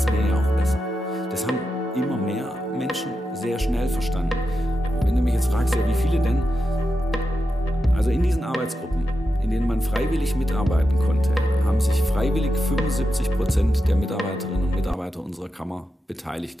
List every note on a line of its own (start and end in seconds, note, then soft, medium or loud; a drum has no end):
0.00 0.75 C#2 medium
0.00 3.61 F#3 medium
0.00 14.90 E4 medium
0.00 5.87 A4 medium
0.00 3.60 C#5 medium
0.00 14.90 F#5 medium
0.08 cross-stick medium
1.49 cross-stick medium
2.90 cross-stick medium
3.60 4.98 E1 medium
3.60 9.26 E3 medium
4.26 9.26 G4 medium
4.31 cross-stick medium
4.39 9.26 D5 medium
5.01 6.40 B1 medium
5.01 kick medium
5.73 cross-stick medium
6.42 7.81 E1 medium
7.14 cross-stick medium
7.84 8.15 B1 medium
7.84 kick loud
8.19 8.36 B1 medium
8.54 cross-stick medium
8.90 9.21 E1 medium
9.25 10.63 F#1 medium
9.25 14.90 F#3 medium
9.55 14.94 A4 medium
9.96 cross-stick medium
10.20 14.90 C#5 medium
10.66 12.04 C#2 medium
10.66 kick loud
11.37 cross-stick medium
12.07 13.45 F#1 medium
12.78 cross-stick medium
13.49 13.80 C#2 medium
13.49 kick loud
13.84 14.00 C#2 medium
14.20 cross-stick medium
14.55 14.86 F#1 medium
14.90 14.94 E1 medium
14.90 14.94 E3 medium